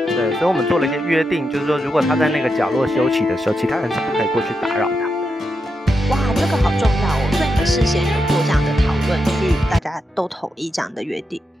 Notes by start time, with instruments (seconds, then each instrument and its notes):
Already playing: accordion D6
0.06 twelve-string acoustic guitar D3, electric slide guitar F4, accordion A4 F5
0.10 twelve-string acoustic guitar A3 D4 F4 A4
0.31 electric slide guitar G4, twelve-string acoustic guitar A4
0.36 twelve-string acoustic guitar D4 F4
0.55 twelve-string acoustic guitar A3 D4, electric slide guitar F4
0.61 twelve-string acoustic guitar F4 A4
0.81 electric slide guitar D4, twelve-string acoustic guitar D4 F4 A4
1.53 twelve-string acoustic guitar A3 D4 F4 A4
1.78 twelve-string acoustic guitar D4 F4 A4
2.00 twelve-string acoustic guitar A2 E3 A3 C4 E4 A4, electric slide guitar C4, accordion E5 C6
2.24 twelve-string acoustic guitar C4 E4 A4, electric slide guitar E4
2.28 twelve-string acoustic guitar A3
2.50 twelve-string acoustic guitar A3 C4 E4 A4
2.72 twelve-string acoustic guitar A3 C4 E4 A4
2.76 electric slide guitar D4
2.95 electric slide guitar E4
3.45 twelve-string acoustic guitar A3 C4 E4 A4
3.69 twelve-string acoustic guitar D4 F4 A4, accordion F5 D6
3.91 twelve-string acoustic guitar D3 A3 D4, electric slide guitar G4
3.95 twelve-string acoustic guitar F4 A4
4.14 electric slide guitar A4, twelve-string acoustic guitar A4
4.20 twelve-string acoustic guitar D4 F4
4.37 electric slide guitar G4
4.41 twelve-string acoustic guitar A3 D4 F4
4.45 twelve-string acoustic guitar A4
4.63 electric slide guitar F4, twelve-string acoustic guitar A4
4.69 twelve-string acoustic guitar D4 F4
5.27 electric slide guitar E4
5.40 twelve-string acoustic guitar A3 D4 F4 A4
5.63 twelve-string acoustic guitar D4 F4 A4
5.87 fingered electric bass G1, clean electric guitar G2 D3 B3, twelve-string acoustic guitar G3 D4 G4 B4, accordion B4 G5, kick, tambourine, crash
6.12 clean electric guitar G3 B3, twelve-string acoustic guitar D4 G4 B4, tambourine, crash
6.36 fingered electric bass G2, twelve-string acoustic guitar G3 D4 G4 B4, clean electric guitar B3, snare, tambourine, crash
6.47 tambourine
6.60 twelve-string acoustic guitar D4 G4 B4, kick, crash
6.64 electric slide guitar G4
6.73 tambourine
6.84 fingered electric bass G1, clean electric guitar G2 D3 G3 B3 D4 G4, kick, crash
7.09 clean electric guitar G3 B3 D4 G4, tambourine, crash
7.32 twelve-string acoustic guitar G3 D4 G4, clean electric guitar B3, electric slide guitar G4, snare, tambourine, crash
7.37 twelve-string acoustic guitar B4
7.56 clean electric guitar G3 B3, electric slide guitar F4, twelve-string acoustic guitar G4 B4, kick, tambourine, crash
7.61 twelve-string acoustic guitar D4
7.69 kick
7.79 fingered electric bass D2, twelve-string acoustic guitar D3, accordion A4 F5 D6, kick, tambourine, crash
7.84 twelve-string acoustic guitar A3 D4 F4 A4
8.04 clean electric guitar A3, electric slide guitar A4, twelve-string acoustic guitar A4, tambourine, crash
8.08 twelve-string acoustic guitar D4 F4
8.28 clean electric guitar D3, fingered electric bass D3, twelve-string acoustic guitar A3 D4 F4, snare, tambourine, crash
8.32 twelve-string acoustic guitar A4
8.39 tambourine
8.54 twelve-string acoustic guitar F4 A4, kick, crash
8.58 twelve-string acoustic guitar D4
8.64 tambourine
8.78 fingered electric bass D2, clean electric guitar D3 A3 D4 F4, kick, crash
9.01 clean electric guitar A3 D4 F4, electric slide guitar G4, tambourine, crash
9.25 clean electric guitar D3, twelve-string acoustic guitar A3 D4 F4 A4, snare, tambourine, crash
9.49 clean electric guitar A3, twelve-string acoustic guitar F4 A4, kick, tambourine, crash
9.53 twelve-string acoustic guitar D4
9.63 kick
9.73 fingered electric bass A1, twelve-string acoustic guitar A2 E3 A3 C4, clean electric guitar E4, accordion E5 C6, kick, tambourine, crash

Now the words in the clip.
对，所以我们做了一些约定，就是说，如果他在那个角落休息的时候，其他人是不可以过去打扰他的。哇，这个好重要哦！所以你们事先有做这样的讨论，去大家都同意这样的约定。